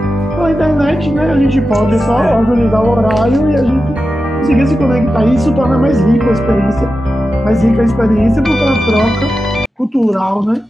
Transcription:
Already playing: G2 D3 G3 B3 G4 B4
0.02 G1 D4 D5
0.30 G1 G3 D5
0.59 G1 B3
0.87 G1 G3 C5
1.16 G1 D4 B4
1.44 G1 B3 B4
1.71 G1 G2 A4 D5
2.00 G1 G4 E5
2.29 G1 D4
2.55 G1 G3 D5
2.84 G1 B3 B4
3.11 G1 G3
3.40 G1 D4
3.67 D2 B3 D5
3.96 D#2 D#3 A#3 A#4
4.24 G4
4.52 D#2 D#4 D5
4.80 D#2 G3 D5
5.07 D#2 A#3
5.36 D#2 G3 C5
5.65 D#2 D#4 A#4
5.92 D#2 A#3 A#4
6.20 C2 C3 E3 C4 G4 C5 D5
6.49 C2 G4 E5
6.77 C2 E4
7.05 C2 G3 D5
7.32 C2 C4 C5
7.61 C2 G3
7.89 C2 E4
8.17 F#1 C4 E5
8.45 G1 G3 D4 B4 F#5 D6
8.52 D6
8.59 D6
8.68 D6
8.73 E2 B3 D6
8.82 D6
8.90 D6
8.97 F#4 B5 D6
9.02 G1 B4
9.07 B5
9.15 B5
9.22 B5
9.29 G1 D4 D5 B5
9.37 B5
9.45 B5
9.51 B5
9.55 G1 B3 D6

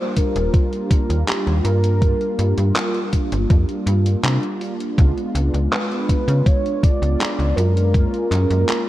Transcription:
Already playing: G3 A#3 D4 F4 C5
0.16 A#4, kick, closed hi-hat
0.36 D#1, closed hi-hat
0.54 kick, closed hi-hat
0.73 closed hi-hat
0.90 A#4, kick, closed hi-hat
1.10 D#2, closed hi-hat
1.28 G4, clap, closed hi-hat
1.47 D#2, closed hi-hat
1.64 G2 G3 A#3 D4 F4 A#4, closed hi-hat
1.84 closed hi-hat
2.00 G3 A#3 D4 F4, kick, closed hi-hat
2.21 closed hi-hat
2.39 G2, closed hi-hat
2.58 G2, closed hi-hat
2.76 clap, closed hi-hat
2.95 closed hi-hat
3.13 kick, closed hi-hat
3.32 G1, closed hi-hat
3.50 F2, kick, closed hi-hat
3.69 closed hi-hat
3.86 G2, closed hi-hat
4.06 closed hi-hat
4.24 C3, clap, closed hi-hat
4.43 closed hi-hat
4.61 G3 A#3 D4 F4, closed hi-hat
4.80 closed hi-hat
4.96 C#2 G#3 B3 D4 F4, kick, closed hi-hat
5.18 closed hi-hat
5.35 C#2, closed hi-hat
5.54 C#2, closed hi-hat
5.72 B4, clap, closed hi-hat
5.92 closed hi-hat
6.09 kick, closed hi-hat
6.28 C#3, closed hi-hat
6.46 C#5, kick, closed hi-hat
6.66 closed hi-hat
6.83 D5, kick, closed hi-hat
7.02 C#2, closed hi-hat
7.21 clap, closed hi-hat
7.39 C#2, closed hi-hat
7.56 F#2 G#3 B3 D4 F4 A#4, closed hi-hat
7.77 closed hi-hat
7.92 G#3 A#3 C#4 F4, kick, closed hi-hat
8.14 closed hi-hat
8.31 F#2, clap, closed hi-hat
8.50 F#2, closed hi-hat
8.69 clap, closed hi-hat

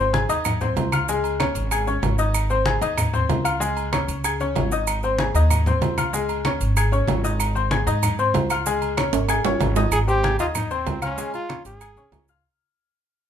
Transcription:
Already playing: G#1 C4 C5 C6
0.13 G#4 G#5 G#6, high conga, low timbale, low agogo, maracas
0.29 D#2 D#4 D#5 D#6, high conga, low agogo, maracas
0.45 high conga, low conga, low agogo, claves, maracas
0.61 C4 C5 C6, high conga, low conga, maracas
0.76 C#2, high conga, low timbale, low agogo, maracas
0.92 F4 F5 F6, high conga, low agogo, claves, maracas
1.09 G#3 G#4 G#5, high conga, maracas
1.24 high conga, low agogo, maracas
1.40 C#4 C#5 C#6, high conga, low timbale, low agogo, claves, maracas
1.55 G#1, high conga, low agogo, maracas
1.71 G#4 G#5 G#6, high conga, low agogo, claves, maracas
1.87 C#4 C#5 C#6, high conga, maracas
2.02 G#1, high conga, low timbale, low agogo, maracas
2.19 D#4 D#5 D#6, high conga, maracas
2.34 high conga, low agogo, claves, maracas
2.50 C4 C5 C6, high conga, maracas
2.66 G#4 G#5 G#6, high conga, low timbale, low agogo, maracas
2.81 D#2 D#4 D#5 D#6, high conga, low agogo, maracas
2.98 high conga, low conga, low agogo, claves, maracas
3.13 C4 C5 C6, high conga, low conga, maracas
3.29 C#2, high conga, low timbale, low agogo, maracas
3.44 F4 F5 F6, low agogo, claves, maracas
3.60 G#3 G#4 G#5, high conga, maracas
3.77 high conga, low agogo, maracas
3.92 C#4 C#5 C#6, high conga, low timbale, low agogo, claves, maracas
4.08 C#2, high conga, low agogo, maracas
4.24 G#4 G#5 G#6, high conga, low agogo, claves, maracas
4.40 C#4 C#5 C#6, high conga, maracas
4.56 G#1, high conga, low timbale, low agogo, maracas
4.71 D#4 D#5 D#6, high conga, maracas
4.87 high conga, low agogo, claves, maracas
5.03 C4 C5 C6, high conga, maracas
5.18 G#4 G#5 G#6, high conga, low timbale, low agogo, maracas
5.34 D#2 D#4 D#5 D#6, high conga, low agogo, maracas
5.50 high conga, low conga, low agogo, claves, maracas
5.66 C4 C5 C6, high conga, low conga, maracas
5.81 C#2, high conga, low timbale, low agogo, maracas
5.98 F4 F5 F6, high conga, low agogo, claves, maracas
6.13 G#3 G#4 G#5, high conga, maracas
6.29 high conga, low agogo, maracas
6.45 C#4 C#5 C#6, high conga, low timbale, low agogo, claves, maracas
6.61 G#1, high conga, low agogo, maracas
6.76 G#4 G#5 G#6, high conga, low agogo, claves, maracas
6.92 C#4 C#5 C#6, high conga, maracas
7.08 G#1, high conga, low timbale, low agogo, maracas
7.24 D#4 D#5 D#6, high conga, maracas
7.40 high conga, low agogo, claves, maracas
7.55 C4 C5 C6, high conga, maracas
7.71 G#4 G#5 G#6, high conga, low timbale, low agogo, maracas
7.87 G#2 D#4 D#5 D#6, high conga, low agogo, maracas
8.03 high conga, low conga, low agogo, claves, maracas
8.18 C4 C5 C6, high conga, maracas
8.34 C#2, high conga, low timbale, low agogo, maracas
8.50 F4 F5 F6, low agogo, claves, maracas
8.66 G#3 G#4 G#5, high conga, maracas
8.82 high conga, low agogo, maracas
8.97 C#4 C#5 C#6, high conga, low timbale, low agogo, claves, maracas
9.13 G#1, high timbale, low agogo, maracas
9.29 G#4 G#5 G#6, high conga, high timbale, low agogo, claves, maracas
9.44 G1 C#4 C#5 C#6, high conga, low timbale, maracas
9.60 G#1, high conga, low timbale, low agogo, maracas
9.76 D#4 D#5 D#6, high conga, low timbale, maracas
9.91 G#1 G#4, high conga, low agogo, claves, maracas
10.08 C4 G4 C5 C6, high conga, maracas
10.23 G#4 G#5 G#6, high conga, low timbale, low agogo, maracas
10.39 D#2 D#4 F4 D#5 D#6, high conga, low agogo, maracas
10.55 D#4, high conga, low conga, low agogo, claves, maracas
10.71 C4 C5 C6, high conga, maracas
10.86 C#2, high conga, low timbale, low agogo, maracas
11.02 C#4 F4 F5 F6, high conga, low agogo, claves, maracas
11.18 G#3 G#4 G#5, high conga, maracas
11.34 F4, high conga, low agogo, maracas
11.49 C#4 C#5 C#6, high conga, low timbale, low agogo, claves, maracas
11.65 G#1 G#4, high conga, low agogo, maracas
11.81 G#4 G#5 G#6, high conga, low agogo, claves, maracas
11.96 C2 C#4 C#5 C#6, high conga, maracas
12.12 C#2, high conga, low timbale, low agogo, maracas
12.28 F4 F5 F6, maracas

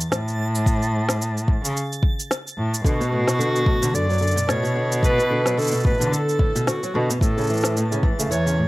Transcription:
Already playing: A6
0.01 cabasa
0.12 A2, snare, cabasa
0.28 cabasa
0.55 cabasa
0.66 kick, cabasa
0.82 cabasa
1.09 snare, cabasa
1.22 cabasa
1.37 cabasa
1.48 kick
1.64 C#3, cabasa
1.77 cabasa
1.93 cabasa
2.03 kick
2.20 cabasa
2.31 snare, cabasa
2.47 cabasa
2.58 A2
2.74 cabasa
2.85 B2 D3 F#4, kick, cabasa
3.00 B2, cabasa
3.13 A2
3.27 B2, snare, cabasa
3.39 D3, cabasa
3.56 cabasa
3.66 A2, kick
3.82 B2 D3, cabasa
3.94 F#2 D3 D5, cabasa
4.09 F#3, cabasa
4.13 cabasa
4.18 D3, cabasa
4.22 cabasa
4.27 cabasa
4.31 cabasa
4.36 B2, cabasa
4.48 A2 B2 C#5, snare, cabasa
4.63 B2, cabasa
4.75 D3
4.92 cabasa
5.03 A2 B4, kick, cabasa
5.18 B2, cabasa
5.31 D3
5.46 F#3, snare, cabasa
5.57 D3 A4, cabasa
5.62 cabasa
5.64 cabasa
5.67 cabasa
5.71 B2, cabasa
5.74 cabasa
5.80 cabasa
5.85 A2 B4, kick
5.90 cabasa
5.94 cabasa
5.98 B2 D3, cabasa
6.01 cabasa
6.12 D3 A4, cabasa
6.29 cabasa
6.39 A2, kick
6.55 B2, cabasa
6.67 D3 F#4, snare, cabasa
6.83 F#3, cabasa
6.94 B2 D3
7.10 B2, cabasa
7.21 A2 A4, kick, cabasa
7.38 C#3, cabasa
7.41 cabasa
7.44 cabasa
7.47 cabasa
7.49 E3, cabasa
7.54 cabasa
7.57 cabasa
7.61 snare, cabasa
7.65 cabasa
7.77 A2, cabasa
7.92 C#3, cabasa
8.03 E3, kick
8.18 C#3 A3, cabasa
8.30 E2 E3 C#5, cabasa
8.46 C#3, cabasa
8.58 A2

